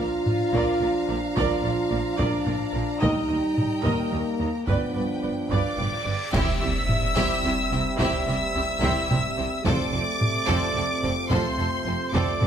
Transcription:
Already playing: F3 D4 F4 F5 A#5
0.26 taiko low-mid
0.54 A#1 A#2 A#4 D5, taiko
0.81 A#1 A#2 A#4 D5
1.08 A#1 A#2 A#4 D5
1.35 A#1 A#2 F4 A#4 D5 F5, taiko
1.63 A#1 A#2 A#4 D5
1.90 A#1 A#2 A#4 D5
2.18 A#1 A#2 D4 A#4 D5, taiko
2.46 A#1 A#2 A#4 D5, taiko low-mid
2.73 A#1 A#2 A#4 D5
3.00 D#2 G3 D#4 A#4 D#5 G5, taiko, reverse cymbal
3.05 D#4
3.28 D#2 A#4 D#5
3.58 taiko low-mid
3.84 D#2 A#3 A#4 D#5, taiko
4.11 D#2 A#4 D#5
4.40 D#2 A#4 D#5
4.67 G1 G2 F3 B3 D4 B4 D5 G5, taiko
4.94 G1 G2 B4 D5
5.22 G1 G2 B4 D5
5.50 G1 G2 B4 D5 F5 D6, taiko
5.77 G1 G2 B4 D5, taiko low-mid
6.05 G1 G2 B4 D5
6.32 C2 C3 G3 C4 E4 G4 E5 E6, concert bass drum, taiko, crash, impact
6.61 C2 C3 C4 E4 G4 E5
6.89 taiko low-mid
7.16 C2 C3 C4 E4 G4 E5, taiko
7.44 C2 C3 C4 E4 G4 E5
7.71 C2 C3 C4 E4 G4 E5
7.98 C2 C3 C4 E4 G4 E5 E6, taiko
8.27 C2 C3 C4 E4 G4 E5
8.55 C2 C3 C4 E4 G4 E5
8.81 C2 C3 C4 E4 G4 E5, taiko
9.09 C2 C3 C4 E4 G4 E5, taiko low-mid
9.37 C2 C3 C4 E4 G4 E5
9.64 F1 F2 C3 A3 C4 F4 A4 C5 D5 D6, taiko
9.92 F1 F2 C4 F4 A4 C5
10.21 taiko low-mid
10.46 F1 F2 C4 F4 A4 C5, taiko
10.75 F1 F2 C4 F4 A4 C5
11.03 F1 F2 C4 F4 A4 C5
11.30 F1 F2 C4 F4 A4 C5 C6, taiko
11.57 F1 F2 C4 F4 A4 C5
11.86 F1 F2 C4 F4 A4 C5
12.13 F1 F2 C4 F4 A4 C5 D5 D6, taiko
12.39 F1 F2 C4 F4 A4 C5, taiko low-mid

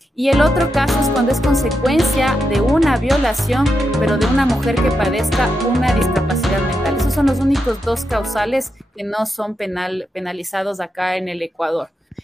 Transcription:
0.32 A#1 G#3 A#3 C#4 D#4 C5, kick, closed hi-hat
0.46 closed hi-hat
0.60 C#4, closed hi-hat
0.74 A#1, muted clean electric guitar stroke, closed hi-hat
0.88 A#2 G#3 C#4 D#4 G#4, kick, snare, clap, closed hi-hat
1.02 closed hi-hat
1.16 A#3, closed hi-hat
1.30 A#1, closed hi-hat
1.43 C#2 G#3 C#4 D#4 C5, kick, closed hi-hat
1.58 closed hi-hat
1.71 A#1, muted clean electric guitar stroke, closed hi-hat
1.85 A#3, closed hi-hat
1.99 G#1 G#3 A#3 C#4 D#4 C5, kick, snare, clap, closed hi-hat
2.13 G#3 C#4 D#4 C5, closed hi-hat
2.27 G#1, muted clean electric guitar stroke, closed hi-hat
2.41 C#4, closed hi-hat
2.55 A#1 A#3, kick, closed hi-hat
2.68 muted clean electric guitar stroke, closed hi-hat
2.82 A#1 C#4, closed hi-hat
2.96 closed hi-hat
3.10 D#4, kick, snare, clap, closed hi-hat
3.24 muted clean electric guitar stroke, closed hi-hat
3.38 G#1, closed hi-hat
3.52 C#4, closed hi-hat
3.65 G#3 C#4 D#4 C5, kick, closed hi-hat
3.80 C#4, closed hi-hat
3.94 D#2, muted clean electric guitar stroke, closed hi-hat
4.08 A#3, closed hi-hat
4.21 F2 A#3, kick, snare, clap, closed hi-hat
4.35 closed hi-hat
4.49 C#2, muted clean electric guitar stroke, closed hi-hat
4.63 C#4, closed hi-hat
4.76 D#2 G#3 A#3 F4 F#4 C#5, kick, closed hi-hat
4.91 closed hi-hat
5.05 C#4, closed hi-hat
5.19 D#2, muted clean electric guitar stroke, closed hi-hat
5.32 D#3 G#3 F4 F#4 C#5, kick, snare, clap, closed hi-hat
5.47 closed hi-hat
5.60 A#3, closed hi-hat
5.75 D#2, closed hi-hat
5.88 F2 G#3 F4 F#4 C#5, kick, closed hi-hat
6.02 closed hi-hat
6.16 D#2, muted clean electric guitar stroke, closed hi-hat
6.30 A#3, closed hi-hat
6.43 C#2 G#3 A#3 F4 F#4 C#5, kick, snare, clap, closed hi-hat
6.57 G#3 F4 F#4 C#5, closed hi-hat
6.72 F1, muted clean electric guitar stroke, closed hi-hat
6.86 C#4, closed hi-hat
7.00 F#1 A3, kick, closed hi-hat
7.13 muted clean electric guitar stroke, closed hi-hat
7.27 F#1 C#4, closed hi-hat
7.41 closed hi-hat
7.55 D#4, kick, snare, clap, closed hi-hat
7.69 muted clean electric guitar stroke, closed hi-hat
7.83 E1, closed hi-hat
7.97 C#4, closed hi-hat
8.10 A3 E4 G#4 B4, kick, closed hi-hat
8.24 C#4, closed hi-hat
8.38 G#1, muted clean electric guitar stroke, closed hi-hat
8.52 A#3, closed hi-hat
8.66 A1 A#3, kick, clap, closed hi-hat
8.80 clap, closed hi-hat
8.94 E1, muted clean electric guitar stroke, clap, closed hi-hat
9.08 C#4, clap, closed hi-hat

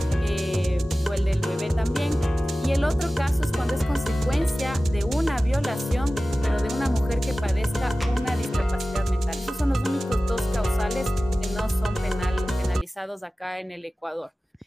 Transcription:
Already playing: B2 B3 D4 D#4 A#4 C#5 D#5 F#5 A#5
0.01 C#2, shaker
0.10 D#2 D#3 A#3 F4 F#4 G#4 C#5, kick, shaker
0.27 shaker
0.38 open hi-hat, shaker
0.54 F#2, shaker
0.64 kick, shaker
0.80 shaker
0.91 C#2, open hi-hat, shaker
1.06 cross-stick, shaker
1.17 kick, shaker
1.33 mid tom, shaker
1.42 D#3 A#3 F4 F#4 G#4 A#4, cross-stick, open hi-hat, shaker
1.59 shaker
1.70 D#2, kick, shaker
1.86 shaker
1.95 F#2 D#3 A#3 F4 F#4 G#4 C#5, cross-stick, open hi-hat, shaker
2.12 C#2, shaker
2.21 D#2 D#3 A#3 F4 F#4 G#4 C#5, kick, shaker
2.38 shaker
2.49 open hi-hat, shaker
2.64 D#2, shaker
2.75 kick, shaker
2.90 C#2, shaker
3.01 open hi-hat, shaker
3.17 D#2, cross-stick, shaker
3.27 kick, shaker
3.43 cross-stick, mid tom, shaker
3.53 C#2 D#3 A#3 F4 F#4 G#4 D#5, cross-stick, open hi-hat, shaker
3.69 cross-stick, shaker
3.79 D2 D3 A3 F#4 C5 E5, kick, shaker
3.95 cross-stick, shaker
4.05 C2 D3 A3 F#4 C5 E5, cross-stick, open hi-hat, shaker
4.22 C2, shaker
4.32 C#2 C#3 G#3 F4 A#4 B4 D5, kick, shaker
4.42 D#5
4.48 shaker
4.59 open hi-hat, shaker
4.75 D#2, shaker
4.85 kick, shaker
5.01 shaker
5.12 B1, open hi-hat, shaker
5.27 cross-stick, shaker
5.38 kick, shaker
5.54 mid tom, shaker
5.63 C#3 G#3 F4 A#4 B4 C#5, cross-stick, open hi-hat, shaker
5.80 shaker
5.91 C#2, kick, shaker
6.07 shaker
6.16 D#2 C#3 G#3 F4 A#4 B4 F5, cross-stick, open hi-hat, shaker
6.33 B1, shaker
6.42 C#2 C#3 G#3 F4 A#4 B4 D#5, kick, shaker
6.59 shaker
6.70 open hi-hat, shaker
6.85 C#2, shaker
6.96 kick, shaker
7.11 B1, shaker
7.22 open hi-hat, shaker
7.38 C#2, cross-stick, shaker
7.49 kick, shaker
7.64 cross-stick, mid tom, shaker
7.73 A#1 C#3 G#3 F4 A#4 B4 F5, cross-stick, open hi-hat, shaker
7.90 cross-stick, mid tom, shaker
8.01 B1, kick, clap, shaker
8.17 cross-stick, shaker
8.26 D#2 C#3 G#3 F4 A#4 B4 D#5, cross-stick, open hi-hat, shaker
8.43 shaker
8.52 F#1 F#3 F#4 G#4 A#4 D#5, kick, high agogo, shaker
8.62 F5
8.69 shaker
8.80 open hi-hat, shaker
8.95 G#1, high agogo, shaker
9.06 kick, shaker
9.22 shaker
9.33 F1, open hi-hat, shaker
9.48 cross-stick, high agogo, shaker
9.59 kick, shaker
9.75 mid tom, high agogo, shaker
9.84 F#3 F#4 G#4 A#4 C5, cross-stick, open hi-hat, shaker
9.94 C#5
10.01 shaker
10.12 F#1, kick, high agogo, shaker
10.28 shaker
10.37 G#1 F#3 F#4 G#4 A#4 D#5, cross-stick, open hi-hat, shaker
10.54 F1, shaker
10.63 F#1 F#3 F#4 G#4 A#4 F5, kick, high agogo, shaker
10.80 shaker
10.91 open hi-hat, shaker
11.06 F#1, high agogo, shaker
11.17 kick, shaker
11.32 F1, shaker
11.43 open hi-hat, shaker
11.59 F#1, cross-stick, high agogo, shaker
11.70 kick, shaker
11.85 cross-stick, mid tom, high agogo, shaker
11.95 F1 F#3 F#4 G#4 A#4 F#5, cross-stick, open hi-hat, shaker
12.11 cross-stick, shaker
12.22 F#1, kick, high agogo, shaker
12.38 cross-stick, shaker
12.47 B1 B3 F#4 A#4 C#5 D#5, cross-stick, open hi-hat, shaker
12.64 B1, shaker
12.75 B1, kick, high agogo, shaker

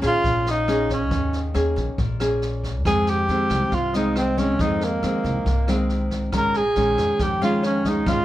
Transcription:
Already playing: D#3 C#5
0.01 A#1 A#3 C#4 G#4 F5, kick, cross-stick, snare
0.07 F4
0.23 A#1 A#2, kick, snare
0.46 D#5, snare
0.51 D#4
0.68 A#3 C#4 G#4, cross-stick, snare
0.89 C#4 C#5, kick, snare
1.11 D#2 D#3, kick, snare
1.33 snare
1.54 D#2 A#3 C#4 G#4, cross-stick, snare
1.76 A#1, kick, snare
1.98 A#1 A#2, kick, snare
2.20 A#3 C#4 G#4, cross-stick, snare
2.42 snare
2.64 kick, snare
2.85 F2 D#3 G#3 C4 G#4 G#5, kick, cross-stick, snare
3.07 G4 G5, snare
3.28 F2 D#3 G#3 C4, snare
3.50 C2, kick, cross-stick, snare
3.72 C2 C3 F4 F5, kick, snare
3.93 D#3 G#3 C4 D#4 D#5, snare
4.15 C4 C5, cross-stick, snare
4.37 D#3 G#3 C4 C#4 C#5, kick, snare
4.59 F2 D#3 G#3 C4 D#4 D#5, kick, snare
4.81 A#3 A#4, snare
5.03 F2 D#3 G#3 C4, cross-stick, snare
5.24 C2, kick, snare
5.46 C2 C3, kick, snare
5.68 D#3 G#3 C4, cross-stick, snare
5.89 snare
6.11 kick, snare
6.32 A#1 A#2 D#3 G#3 C#4 A#4 A#5, kick, cross-stick, snare
6.54 G#4 G#5, snare
6.76 A#1 D#3 G#3 C#4, snare
6.98 F2, kick, cross-stick, snare
7.19 F2 G4 G5, kick, snare
7.41 D#3 G#3 C#4 F4 F5, snare
7.63 C#4 C#5, cross-stick, snare
7.84 D#3 G#3 C#4 D#5, kick, snare
7.89 D#4
8.06 A#1 A#2 D#3 G#3 C#4 F4 F5, kick, snare

